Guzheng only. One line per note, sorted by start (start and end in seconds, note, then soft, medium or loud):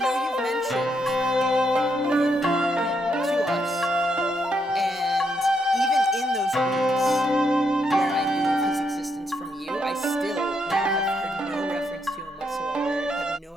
0.70 2.42 C3 medium
1.07 2.44 G3 soft
1.41 2.78 C4 soft
1.76 3.13 D4 soft
2.42 3.46 F3 medium
3.47 5.54 F3 soft
6.53 8.60 C3 medium
6.72 7.89 G3 soft
6.89 8.26 C4 soft
7.06 8.08 D4 soft
7.24 8.26 G4 soft
7.90 10.01 G3 medium
8.09 9.50 D4 soft
8.27 9.67 G4 soft
8.44 9.85 A#4 soft
8.63 10.02 D5 soft
10.70 12.75 G3 medium